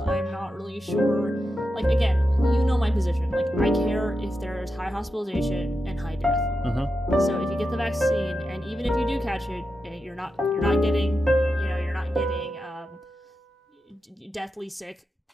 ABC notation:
X:1
M:4/4
L:1/8
Q:"Swing" 1/4=68
K:Eb
V:1 name="Upright piano"
_d2 c B c B2 c | B2 z4 f2 | d2 c2 B3 G | A c2 _c4 z |]
V:2 name="Upright piano"
z2 [F,A,B,_D]3 [B,C]3 | [F,A,_CD]4 [B,D]4 | [F,G,B,C]8 | [F,A,CD]4 z4 |]
V:3 name="Upright bass" clef=bass
_G,,4 _D,,3 F,, | B,,,3 z F,,,4 | E,,4 B,,,4 | D,,4 z4 |]